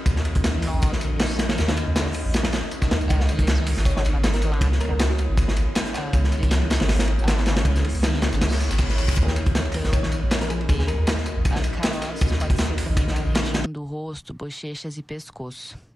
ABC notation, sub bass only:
X:1
M:4/4
L:1/16
Q:"Swing 16ths" 1/4=158
K:Ebphr
V:1 name="Sub bass" clef=bass
E,,3 E,,4 B,,,4 B,,,4- B,,, | E,,3 E,,4 B,,,4 z3 E,, D,, | D,,3 D,,4 A,,,4 A,,,4- A,,, | D,,3 D,,4 A,,,4 z4 z |
D,,3 D,,4 A,,,4 A,,,4- A,,, | D,,3 D,,4 A,,, D,,3 A,,, A,,,4 | E,,3 E,,4 B,,,4 B,,,4- B,,, | E,,3 E,,4 B,,,4 z4 z |
E,,3 E,,4 B,,,4 B,,,4- B,,, |]